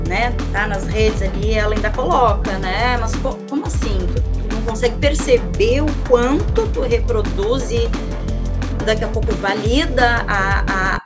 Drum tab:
CC |--------------------------------|--------------------------------|--------------------------------|--------------------------------|
RD |x---x-x-x---x-x-x---x---x---x---|x-x-x---x---x---x-x-x---x---x---|x---x-x-x---x-x-x---x---x---x---|x-x-x---x---x---x-x-x---x---x---|
HH |x---x---x---x---x---x---x---x---|x---x---x---x---x---x---x---x---|x---x---x---x---x---x---x---x---|x---x---x---x---x---x---x---x---|
SH |----x-x-----x-------x-------x---|----x-x-----x-------x-------x---|----x-x-----x-----x-x-------x---|----x-x-----x-------x-------x---|
SD |--------o---------o-o-o-o-o---o-|--------o---------------o---o-o-|--------o---------o-o-o-o---o-o-|--------o---------------o---o---|
BD |--------------------o-o---o-----|o-------------------o-----------|--------------------o-o---o-----|o-------------------o-----------|

CC |--------------------------------|--------------------------------|--------------------------------|x-------------------------------|
RD |x---x-x-x---x-x-x---x---x---x---|x-x-x---x---x---x-x-x-x-x---x---|x---x-x-x---x-x-x-x---x-x-x-x-xx|x-x-x---x---x---x-x-x---x---x---|
HH |x---x---x---x---x---x---x---x---|x---x---x---x---x---x---x---x---|x---x---x---x---x---x---x---x---|x---x---x---x---x---x---x---x---|
SH |----x-x-----x-------x-------x---|----x-x-----x-------x-------x---|----x-x-----x-----x-x-------x---|----x-x-----x-------x-------x---|
SD |--------o---------o-o-o-o-o---o-|--------o-----------o-o-o---o-o-|--------o-o-o-o-------o-o-o-o-oo|--------o---------------o---o---|
BD |--------------------o-o---o-----|o-------------------o-----------|--------------------o-o---------|o-------------------o-----------|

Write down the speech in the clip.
né, tá nas redes ali, ela ainda coloca, né, mas co como assim? Tu, tu, não consegue perceber o quanto tu reproduz e daqui a pouco valida a,